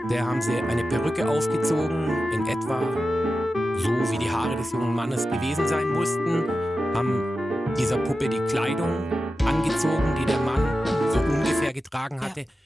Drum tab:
CC |----------------|----------------|----------------|----------------|
SD |----------------|----------------|----------------|----------------|
BD |----------------|----------------|----------------|----------------|

CC |x---------------|
SD |--o---o---oo--o-|
BD |o---o---o---o---|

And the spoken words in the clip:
der haben sie eine Perücke aufgezogen, in etwa so wie die Haare des jungen Mannes gewesen sein mussten, haben dieser Puppe die Kleidung angezogen, die der Mann mhm. so ungefähr getragen hatte ja.